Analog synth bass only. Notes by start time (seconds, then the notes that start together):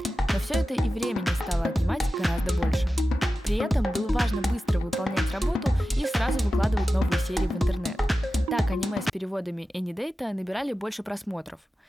0.19 F1
0.54 C2
1.51 F1
1.76 F2
2.00 F1
2.38 F1
2.49 C2
2.63 C2
3.47 F1
3.71 D#1
4.09 F1
4.44 C2
5.42 F1
5.66 F2
5.90 F1
6.29 F1
6.39 C2
6.53 C2
7.37 F1
7.61 D#1
7.99 F1
8.34 C2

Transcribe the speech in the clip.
Но все это и времени стало отнимать гораздо больше. При этом было важно быстро выполнять работу и сразу выкладывать новые серии в интернет. Так аниме с переводами Anidata набирали больше просмотров.